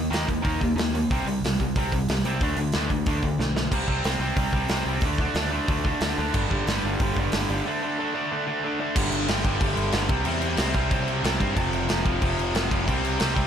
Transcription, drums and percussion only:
0.13 snare loud
0.13 open hi-hat medium
0.29 kick medium
0.29 open hi-hat medium
0.45 kick loud
0.45 open hi-hat medium
0.61 kick medium
0.61 open hi-hat soft
0.78 snare loud
0.78 open hi-hat medium
0.95 open hi-hat medium
1.11 kick loud
1.11 open hi-hat medium
1.27 open hi-hat medium
1.44 snare loud
1.44 open hi-hat medium
1.60 kick medium
1.60 open hi-hat medium
1.76 kick loud
1.76 open hi-hat medium
1.92 kick medium
1.92 open hi-hat medium
2.09 snare loud
2.09 open hi-hat medium
2.25 open hi-hat medium
2.41 kick loud
2.41 open hi-hat medium
2.57 open hi-hat medium
2.72 snare loud
2.72 open hi-hat medium
2.90 kick medium
2.90 open hi-hat soft
3.06 kick loud
3.06 open hi-hat medium
3.22 kick medium
3.22 open hi-hat soft
3.40 snare medium
3.56 snare medium
3.72 kick loud
3.72 crash loud
3.88 kick medium
4.04 snare loud
4.04 open hi-hat medium
4.37 kick loud
4.37 open hi-hat medium
4.53 kick medium
4.68 snare loud
4.68 open hi-hat medium
5.01 kick loud
5.01 open hi-hat medium
5.18 kick medium
5.35 snare loud
5.35 open hi-hat medium
5.68 kick loud
5.68 open hi-hat medium
5.85 kick medium
6.01 snare loud
6.01 open hi-hat medium
6.34 kick loud
6.34 crash medium
6.51 kick medium
6.67 snare loud
6.67 open hi-hat medium
7.00 kick loud
7.00 open hi-hat medium
7.17 kick medium
7.32 snare loud
7.32 open hi-hat medium
8.96 kick loud
8.96 crash loud
8.96 crash medium
9.12 crash medium
9.28 snare loud
9.28 crash medium
9.44 kick medium
9.44 crash medium
9.61 kick loud
9.61 crash medium
9.77 crash medium
9.92 snare loud
9.92 crash medium
10.09 kick loud
10.09 crash medium
10.25 crash medium
10.42 crash medium
10.57 snare loud
10.57 crash medium
10.73 kick medium
10.73 crash medium
10.91 kick loud
10.91 crash medium
11.08 crash medium
11.24 snare loud
11.24 crash medium
11.40 kick medium
11.40 crash medium
11.57 kick loud
11.57 crash medium
11.73 crash medium
11.89 snare loud
11.89 crash medium
12.05 kick medium
12.05 crash medium
12.22 kick loud
12.22 crash medium
12.39 crash medium
12.55 snare loud
12.55 crash medium
12.71 kick medium
12.71 crash medium
12.88 kick loud
12.88 crash medium
13.05 crash medium
13.20 snare loud
13.20 crash medium
13.37 kick medium
13.37 crash medium

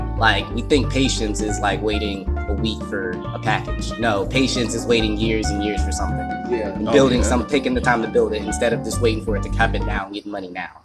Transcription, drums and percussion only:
0.29 high conga medium
0.40 high conga medium
0.83 low conga medium
1.07 high conga medium
1.39 high conga medium
1.72 low conga medium
2.05 high conga medium
2.14 high conga medium
2.58 low conga medium
2.81 high conga medium
3.13 high conga medium
3.46 low conga medium
3.79 high conga medium
3.89 high conga medium
4.33 low conga medium
4.55 high conga medium
4.89 high conga medium
5.22 low conga medium
5.44 low conga medium
5.55 high conga medium
5.65 high conga medium
5.77 high conga medium
6.09 low conga medium
6.31 high conga medium
6.65 high conga medium
6.75 high conga medium
6.86 high conga medium
6.96 low conga medium
7.09 low conga medium
7.30 high conga medium
7.40 high conga medium
7.84 low conga medium
8.06 high conga medium
8.39 high conga medium
8.71 low conga medium
9.05 high conga medium
9.15 high conga medium
9.59 low conga medium
9.82 high conga medium

